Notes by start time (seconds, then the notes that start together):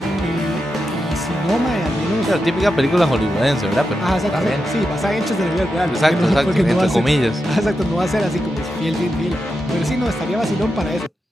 0.00 D2 G2 D3 G3 G4 G5
0.18 D2 D3 A3 D4 F#4, kick
0.23 F#5
0.36 D2 D3 A3 D4, open hi-hat
0.54 D2 D3 A3 D4 D5
0.73 D2 D3 A3 D4, snare, open hi-hat
0.92 A2 D3 A3 D4
1.11 D3 A3 D4, kick, open hi-hat
1.29 F#2 D3 A3 D4
1.48 D2 D3 A3 D4, snare, open hi-hat
1.67 D2 D3 A3 D4, kick
1.85 A1 A2 E3 A3, kick, crash
2.04 A1 A2 E3 A3
2.22 A1 A2 E3 A3 B4 B5, snare, open hi-hat
2.41 E1 A2 E3 A3 A4 A5
2.60 A1 A2 E3 A3 A4 A5, kick, open hi-hat
2.78 A1 A2 E3 A3 G4 G5
2.97 C#2 A2 E3 A3, snare, open hi-hat
3.15 D2 D3 A3 D4 F#4 F#5, kick
3.34 D2 D3 A3 D4 E4 E5, open hi-hat
3.52 D2 D3 A3 D4 D5
3.71 D2 D3 A3 D4, snare, open hi-hat
3.90 A2 D3 A3 D4
4.08 D3 A3 D4, kick, open hi-hat
4.27 F#2 D3 A3 D4
4.46 D2 D3 A3 D4, snare
4.64 D2 D3 A3 D4, snare
4.82 D2 D3 A3 D4, kick, crash
5.01 D2 D3 A3 D4
5.20 G2 D3 A3 D4, snare, crash
5.38 D2 D3 A3 D4
5.57 C2 D3 A3 D4, kick, crash
5.76 D2 D3 A3 D4
5.94 D3 A3 D4, snare, crash
6.13 A2 D3 A3 D4, snare
6.31 D2 D3 A3 C4 D4 C5, kick, crash
6.51 D2 D3 A3 D4 D5, crash
6.60 kick
6.69 D2 D3 A3 E4 E5, snare, crash
6.88 D2 D3 A3 F#4 F#5, kick, crash
7.06 D2 D3 A3 D4 F#4 F#5, kick, crash
7.26 D2 D3 A3, crash
7.44 A1 D3 A3, snare, crash
7.63 D2 D3 A3 D4 D5, kick, crash
7.81 D2 D3 A3, kick, crash
8.00 D2 D3 A3 D4, crash
8.10 kick
8.19 D2 D3 A3, snare, crash
8.37 D2 D3 A3, kick, crash
8.56 D2 D3 A3 D4, kick, crash
8.75 D2 D3 A3, crash
8.93 A1 D3 A3, snare, crash
9.12 D2 D3 A3, kick, crash
9.31 D2 D3 A3 C4 D4 C5, kick, crash
9.49 D2 D3 A3 D4 D5, crash
9.59 kick
9.69 D2 D3 A3 E4 E5, snare, crash
9.87 D2 D3 A3 F#4 F#5, kick, crash
10.06 D2 D3 A3 D4 F#4 F#5, kick, crash
10.25 D2 D3 A3, crash
10.43 A1 D3 A3, snare, crash
10.62 D2 D3 A3 D4 D5, kick, crash
10.81 D2 D3 A3, kick, crash
10.99 D2 D3 A3 D4, crash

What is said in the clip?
Y, y si no, mae, al menos. Claro, típica película hollywoodense, ¿verdad? Pero Ajá, exacto, está exacto. bien. Sí, basada en hechos de la vida real. Exacto, no, exacto, no entre ser- comillas. Exacto, no va a ser así como fiel, fiel, fiel. Pero sí, no, estaría vacilón para eso.